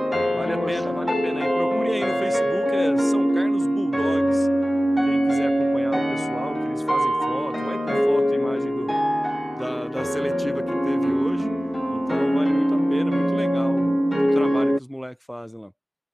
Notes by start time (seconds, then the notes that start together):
Already playing: D#2 C4 D#4 F#4 C5 D#5 F#5
0.12 F2 C5 F5
0.43 A3
0.75 C4
1.07 A4 F5 A5
1.40 F4 C5 F5
1.71 A3
2.01 A#2 C#5 F5
2.33 A#3 A#4 C#5
2.65 C#4
2.98 A#3 F4 A#4
3.29 F4
3.61 A#3
3.93 F#2 A#4 C#5
4.27 A#3
4.62 C#4
4.96 A#3 C#5 F#5
5.29 F#4 C#5 F5
5.60 A#3
5.92 D#2 D#5 F#5
6.23 A#3
6.55 D#4
6.88 A#4 F#5 C6
7.21 D#4 F#5 A#5
7.54 A#3 C5 D#5
7.87 C#2 C#5 F5
8.21 A#3
8.56 F4 A#4
8.88 D#2 D#5 G#5
9.23 C4 D#5 F#5
9.59 D#4 F#4
9.96 F2 A#4 C#5
10.31 A#3
10.67 C#4 F4
11.03 F2
11.39 A3
11.74 C4 F4
12.09 A#1 C#4 A#4
12.45 F2 D#4 C5
12.78 F3
13.11 A#3 F4 C#5
13.44 C#4
13.77 F3
14.11 C#2 C#4 A#4
14.28 D#4 C5
14.44 C#3 F4 C#5